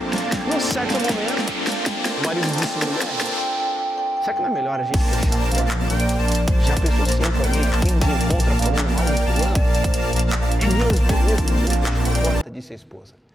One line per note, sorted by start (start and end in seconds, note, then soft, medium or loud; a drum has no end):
0.00 0.11 A#1 loud
0.00 1.83 A3 medium
0.00 0.11 A#3 medium
0.00 1.82 A#3 medium
0.00 0.31 C4 medium
0.00 0.32 D4 medium
0.00 1.83 D4 medium
0.00 0.33 F4 medium
0.00 0.33 A4 loud
0.00 0.11 A#4 medium
0.00 0.11 C5 medium
0.00 0.11 D5 medium
0.00 0.11 A5 medium
0.00 riser medium
0.13 0.30 A#1 loud
0.13 0.31 A#3 medium
0.13 0.31 A#4 medium
0.13 0.31 C5 medium
0.13 0.31 D5 medium
0.13 0.19 F5 medium
0.13 0.31 A5 medium
0.13 snare medium
0.13 closed hi-hat soft
0.18 closed hi-hat medium
0.23 0.29 F5 medium
0.31 0.59 A#1 medium
0.31 0.59 A#3 medium
0.31 0.58 C4 medium
0.31 0.59 D4 medium
0.31 0.59 F4 medium
0.31 0.59 A4 medium
0.31 0.59 A#4 medium
0.31 0.59 C5 medium
0.31 0.59 D5 medium
0.31 0.59 A5 loud
0.31 kick loud
0.31 snare medium
0.31 closed hi-hat medium
0.52 closed hi-hat medium
0.59 0.88 A#1 loud
0.59 0.88 A#3 medium
0.59 1.07 C4 medium
0.59 1.07 D4 medium
0.59 1.08 F4 medium
0.59 1.09 A4 loud
0.59 0.88 A#4 medium
0.59 0.88 C5 medium
0.59 0.88 D5 medium
0.59 0.88 A5 medium
0.71 kick loud
0.71 closed hi-hat medium
0.90 1.07 A#1 loud
0.90 1.08 A#3 medium
0.90 1.08 A#4 medium
0.90 1.08 C5 medium
0.90 1.08 D5 medium
0.90 0.96 F5 medium
0.90 1.08 A5 medium
0.90 snare medium
0.90 closed hi-hat soft
0.95 closed hi-hat medium
1.00 1.06 F5 medium
1.00 closed hi-hat medium
1.04 1.35 C4 medium
1.04 closed hi-hat medium
1.09 1.36 A#1 loud
1.09 1.36 A#3 medium
1.09 1.36 D4 medium
1.09 1.36 F4 medium
1.09 1.36 A4 medium
1.09 1.36 A#4 medium
1.09 1.36 C5 medium
1.09 1.36 D5 medium
1.09 1.36 A5 loud
1.09 kick loud
1.09 snare medium
1.09 closed hi-hat medium
1.28 closed hi-hat medium
1.36 1.65 A#1 loud
1.36 1.65 A#3 medium
1.36 1.84 C4 loud
1.36 1.84 D4 medium
1.36 1.85 F4 medium
1.36 1.65 A#4 medium
1.36 1.65 C5 medium
1.36 1.65 D5 medium
1.36 1.65 A5 medium
1.36 snare medium
1.40 1.86 A4 loud
1.48 kick medium
1.48 closed hi-hat medium
1.67 1.84 A#1 medium
1.67 1.85 A#3 medium
1.67 1.85 A#4 medium
1.67 1.85 C5 medium
1.67 1.85 D5 medium
1.67 1.73 F5 medium
1.67 1.85 A5 medium
1.67 snare medium
1.67 closed hi-hat soft
1.72 closed hi-hat medium
1.77 1.83 F5 medium
1.85 2.13 D#2 loud
1.85 3.38 D#3 medium
1.85 2.13 A#3 loud
1.85 3.38 A#3 medium
1.85 2.12 C4 medium
1.85 2.13 D4 medium
1.85 3.38 D4 medium
1.85 3.38 G4 loud
1.85 2.13 A4 medium
1.85 2.13 A#4 medium
1.85 2.15 G5 medium
1.85 2.13 A5 loud
1.85 kick loud
1.85 snare medium
1.85 closed hi-hat medium
2.05 snare medium
2.05 closed hi-hat medium
2.13 2.23 D#2 medium
2.13 2.23 A#3 medium
2.13 2.22 C4 loud
2.13 2.23 D4 medium
2.13 2.23 F4 medium
2.13 2.24 A4 loud
2.13 2.23 A#4 medium
2.13 2.23 C5 medium
2.13 2.23 D5 medium
2.13 2.23 A5 medium
2.24 2.52 D#2 loud
2.24 2.51 A#3 loud
2.24 2.50 C4 medium
2.24 2.51 D4 medium
2.24 2.51 F4 medium
2.24 2.52 A4 medium
2.24 2.51 A#4 medium
2.24 2.51 C5 medium
2.24 2.51 D5 medium
2.24 2.54 G5 medium
2.24 2.51 A5 loud
2.24 kick loud
2.24 snare medium
2.24 closed hi-hat medium
2.44 snare medium
2.44 closed hi-hat medium
2.49 2.60 C4 medium
2.49 closed hi-hat medium
2.53 2.61 D#2 loud
2.53 2.62 A#3 medium
2.53 2.61 D4 medium
2.53 2.62 F4 medium
2.53 2.63 A4 loud
2.53 2.62 A#4 medium
2.53 2.62 C5 medium
2.53 2.61 D5 medium
2.53 2.61 A5 medium
2.53 closed hi-hat medium
2.58 2.89 C4 medium
2.58 closed hi-hat medium
2.63 2.90 D#2 loud
2.63 2.92 G5 medium
2.63 kick loud
2.63 snare medium
2.63 closed hi-hat medium
2.82 snare medium
2.82 closed hi-hat medium
2.90 3.00 D#2 loud
2.90 3.00 A#3 medium
2.90 2.99 C4 loud
2.90 3.00 D4 medium
2.90 3.00 F4 medium
2.90 3.00 A#4 medium
2.90 3.00 C5 medium
2.90 3.00 D5 medium
2.90 3.00 A5 medium
2.94 3.01 A4 loud
3.01 3.28 D#2 loud
3.01 3.28 A#3 loud
3.01 3.28 F4 medium
3.01 3.29 A4 medium
3.01 3.28 A#4 medium
3.01 3.28 C5 medium
3.01 3.28 D5 medium
3.01 3.30 G5 medium
3.01 3.28 A5 loud
3.01 kick medium
3.01 snare medium
3.01 closed hi-hat medium
3.21 snare medium
3.21 closed hi-hat medium
3.26 3.37 C4 loud
3.26 closed hi-hat medium
3.30 3.38 D#2 loud
3.30 3.38 A#3 medium
3.30 3.38 D4 medium
3.30 3.39 F4 medium
3.30 3.39 A4 loud
3.30 3.38 A#4 medium
3.30 3.38 C5 medium
3.30 3.38 D5 medium
3.30 3.38 A5 medium
3.40 3.58 G5 medium
3.59 3.77 G5 loud
3.78 3.96 G5 loud
3.98 4.15 G5 loud
4.17 4.35 G5 loud
4.36 4.54 G5 loud
4.55 4.73 G5 loud
4.75 4.92 G5 loud
4.94 5.21 A#1 medium
4.94 5.20 A#3 loud
4.94 5.20 A#4 medium
4.94 5.20 C5 medium
4.94 5.20 D5 medium
4.94 5.23 G5 medium
4.94 5.20 A5 loud
4.94 kick loud
4.94 closed hi-hat medium
4.94 crash loud
5.13 closed hi-hat medium
5.23 5.50 A#1 loud
5.23 5.49 A#3 medium
5.23 5.49 A5 medium
5.23 kick medium
5.23 closed hi-hat medium
5.32 closed hi-hat medium
5.51 5.88 A#1 medium
5.51 5.88 A#3 medium
5.51 5.88 A#4 medium
5.51 5.88 C5 medium
5.51 5.88 D5 medium
5.51 5.58 F5 medium
5.51 5.88 A5 medium
5.51 5.88 A5 loud
5.51 closed hi-hat medium
5.55 closed hi-hat medium
5.58 5.67 F5 medium
5.58 closed hi-hat medium
5.71 clap loud
5.71 closed hi-hat medium
5.90 6.17 A#1 medium
5.90 6.17 A#3 medium
5.90 6.17 A#4 medium
5.90 6.17 C5 medium
5.90 6.17 D5 medium
5.90 6.17 G5 loud
5.90 closed hi-hat medium
6.00 6.12 D5 loud
6.00 closed hi-hat medium
6.09 closed hi-hat medium
6.19 6.46 A#1 loud
6.19 6.38 A#3 medium
6.19 6.38 A#4 medium
6.19 6.38 C5 medium
6.19 6.38 D5 medium
6.19 6.38 A5 medium
6.28 6.35 D5 medium
6.28 closed hi-hat medium
6.32 closed hi-hat medium
6.35 6.44 D5 medium
6.35 closed hi-hat medium
6.48 6.75 A#1 loud
6.48 6.74 A#3 loud
6.48 6.74 A#4 medium
6.48 6.74 C5 medium
6.48 6.86 C5 medium
6.48 6.74 D5 medium
6.48 6.74 A5 loud
6.48 kick loud
6.48 closed hi-hat medium
6.67 closed hi-hat medium
6.77 7.03 A#1 medium
6.77 7.03 A#3 medium
6.77 7.03 A#4 medium
6.77 7.03 C5 medium
6.77 7.03 A5 medium
6.77 kick medium
6.77 closed hi-hat medium
6.86 closed hi-hat medium
7.05 7.42 A#1 medium
7.05 7.42 A#3 medium
7.05 7.42 A#4 medium
7.05 7.42 C5 medium
7.05 7.34 C5 medium
7.05 7.42 D5 medium
7.05 7.42 A5 medium
7.05 closed hi-hat soft
7.09 closed hi-hat medium
7.12 closed hi-hat medium
7.25 clap loud
7.25 closed hi-hat medium
7.44 7.71 A#1 medium
7.44 7.70 A#3 medium
7.44 7.70 A#4 medium
7.44 7.70 C5 medium
7.44 7.70 D5 medium
7.44 7.70 G5 loud
7.44 closed hi-hat medium
7.54 closed hi-hat medium
7.63 closed hi-hat medium
7.73 8.00 A#1 loud
7.73 7.92 A#3 medium
7.73 7.92 A#4 medium
7.73 7.92 C5 medium
7.73 7.92 D5 medium
7.73 7.92 A5 medium
7.73 clap soft
7.82 kick loud
7.82 closed hi-hat medium
7.86 closed hi-hat medium
7.89 closed hi-hat medium
8.01 8.29 A#1 medium
8.01 8.28 A#3 loud
8.01 8.28 A#4 medium
8.01 8.28 D5 medium
8.01 8.28 F5 medium
8.01 8.30 G5 medium
8.01 8.28 A5 loud
8.01 kick loud
8.01 closed hi-hat medium
8.21 closed hi-hat medium
8.30 8.57 A#1 medium
8.30 8.57 A#3 medium
8.30 8.57 A#4 medium
8.30 8.57 D5 medium
8.30 8.57 F5 medium
8.30 8.57 A5 loud
8.30 8.57 A5 medium
8.30 kick medium
8.30 closed hi-hat medium
8.40 closed hi-hat medium
8.59 8.96 A#1 medium
8.59 8.95 A#3 medium
8.59 8.95 A#4 medium
8.59 8.95 D5 medium
8.59 8.65 F5 loud
8.59 8.95 F5 medium
8.59 8.95 A5 loud
8.59 8.95 A5 medium
8.59 closed hi-hat soft
8.62 closed hi-hat medium
8.66 8.75 F5 medium
8.66 closed hi-hat medium
8.78 clap loud
8.78 closed hi-hat medium
8.98 9.25 A#1 loud
8.98 9.24 A#3 medium
8.98 9.24 A#4 medium
8.98 9.24 D5 medium
8.98 9.24 F5 medium
8.98 9.24 G5 loud
8.98 closed hi-hat medium
9.07 9.20 D5 loud
9.07 closed hi-hat medium
9.17 closed hi-hat medium
9.27 9.53 A#1 medium
9.27 9.46 A#3 medium
9.27 9.46 A#4 medium
9.27 9.46 D5 medium
9.27 9.46 F5 medium
9.27 9.46 A5 loud
9.27 9.46 A5 medium
9.36 9.49 G5 medium
9.36 closed hi-hat soft
9.39 closed hi-hat medium
9.43 closed hi-hat medium
9.55 9.82 A#1 loud
9.55 9.82 A#3 loud
9.55 9.82 A#4 medium
9.55 9.82 D5 medium
9.55 9.62 D5 medium
9.55 9.82 F5 medium
9.55 9.82 A5 loud
9.55 kick loud
9.55 closed hi-hat medium
9.65 9.71 D5 medium
9.75 9.82 D5 medium
9.75 closed hi-hat medium
9.84 10.11 A#1 loud
9.84 10.11 A#3 medium
9.84 10.11 A#4 medium
9.84 9.90 C5 medium
9.84 10.11 D5 medium
9.84 10.11 F5 medium
9.84 10.11 A5 medium
9.84 kick medium
9.84 closed hi-hat medium
9.94 10.00 C5 medium
9.94 closed hi-hat medium
10.13 10.59 A#1 medium
10.13 10.49 A#3 medium
10.13 10.49 A#4 medium
10.13 10.49 D5 medium
10.13 10.49 F5 medium
10.13 10.49 A5 medium
10.13 10.49 A5 loud
10.13 closed hi-hat soft
10.16 closed hi-hat medium
10.19 closed hi-hat medium
10.32 clap loud
10.32 closed hi-hat medium
10.42 10.80 F5 medium
10.52 closed hi-hat medium
10.61 10.88 A#1 loud
10.61 10.88 A#3 loud
10.61 10.88 A#4 medium
10.61 10.88 D5 medium
10.61 10.88 F5 medium
10.61 10.88 A#5 loud
10.61 closed hi-hat medium
10.71 closed hi-hat medium
10.80 clap soft
10.90 11.07 A#1 loud
10.90 11.07 A#4 medium
10.90 11.07 C5 medium
10.90 11.07 A5 loud
10.90 kick loud
10.90 closed hi-hat soft
10.93 closed hi-hat medium
10.96 closed hi-hat medium
11.08 11.36 A#1 medium
11.08 11.36 A#3 loud
11.08 11.35 C4 medium
11.08 11.36 D4 medium
11.08 11.36 F4 medium
11.08 11.36 A4 medium
11.08 11.36 A#4 medium
11.08 11.36 C5 medium
11.08 11.36 D5 medium
11.08 11.38 G5 medium
11.08 11.36 A5 loud
11.08 kick loud
11.08 closed hi-hat medium
11.28 closed hi-hat medium
11.36 11.65 A#1 loud
11.36 11.65 A#3 medium
11.36 12.02 C4 loud
11.36 12.03 D4 medium
11.36 12.04 F4 medium
11.36 11.65 A#4 medium
11.36 11.65 D5 medium
11.36 11.65 A5 medium
11.36 kick medium
11.36 closed hi-hat medium
11.40 12.04 A5 loud
11.48 closed hi-hat medium
11.67 12.03 A#1 loud
11.67 12.03 A#3 medium
11.67 12.03 A#4 medium
11.67 12.03 C5 medium
11.67 12.03 D5 medium
11.67 11.73 F5 medium
11.67 12.03 A5 medium
11.67 closed hi-hat soft
11.70 closed hi-hat medium
11.73 11.83 F5 medium
11.73 closed hi-hat medium
11.86 clap loud
11.86 closed hi-hat medium
12.03 12.32 A#1 loud
12.03 12.32 A#3 medium
12.03 12.41 C4 medium
12.03 12.41 D4 medium
12.03 12.41 F4 medium
12.03 12.41 A4 medium
12.03 12.32 A#4 medium
12.03 12.32 C5 medium
12.03 12.32 D5 medium
12.03 12.32 G5 loud
12.03 closed hi-hat medium
12.15 12.28 D5 loud
12.15 closed hi-hat medium
12.25 closed hi-hat medium
12.34 12.41 A#1 loud
12.34 12.41 A#3 medium
12.34 12.41 A#4 medium
12.34 12.41 C5 medium
12.34 12.41 D5 medium
12.34 12.41 A5 medium